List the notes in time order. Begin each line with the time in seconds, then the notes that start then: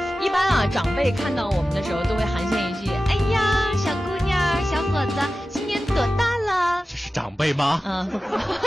Already playing: F4 A#4
0.16 F4 G4 A4
0.49 G1 A#3 C4 F4 G4 A4, kick, closed hi-hat
0.71 snare, closed hi-hat
0.84 C4 F4 A#4, muted fingered electric bass stroke, kick, closed hi-hat
1.03 G2 A#3 C4 F4 A4, closed hi-hat
1.18 C4 D4 F4 A#4, snare, clap, closed hi-hat
1.37 muted fingered electric bass stroke
1.51 D2 D4, muted clean electric guitar stroke, kick, snare, clap, closed hi-hat
1.71 C4 F4 A#4, closed hi-hat
1.84 A#3 C4 F4 A4, muted clean electric guitar stroke, closed hi-hat
2.04 A#3 C4 F4 A4 A#4, muted fingered electric bass stroke, kick, snare, closed hi-hat
2.18 C2, closed hi-hat
2.38 muted clean electric guitar stroke, snare, closed hi-hat
2.51 F4, snare, clap, closed hi-hat
2.73 muted clean electric guitar stroke, snare
2.85 A#1 C4 F4 G4 A#4, closed hi-hat
3.06 F#1, muted clean electric guitar stroke, kick, closed hi-hat
3.19 G1 A#3 C4 F4 A4, kick, closed hi-hat
3.39 snare
3.52 C4 F4 G4 A#4, muted fingered electric bass stroke, kick, closed hi-hat
3.72 G2 A#3 C4 F4 A4, closed hi-hat
3.85 C4 F4 A#4, snare, clap, closed hi-hat
4.06 muted fingered electric bass stroke, closed hi-hat
4.19 D2 G4, muted clean electric guitar stroke, kick, closed hi-hat
4.39 C4 F4 A#4, closed hi-hat
4.53 C2 A#3 C4 F4 A4, snare
4.73 A#3 C4 F4 A4 A#4, snare
4.87 G2
5.08 muted clean electric guitar stroke, snare
5.22 D5, snare, clap
5.41 A#4, muted clean electric guitar stroke
5.55 C4 F4 A4 A#4, snare
5.75 muted clean electric guitar stroke, snare
5.88 G1 A#3 C4 F4 G4 A4 A#4, kick, clap, crash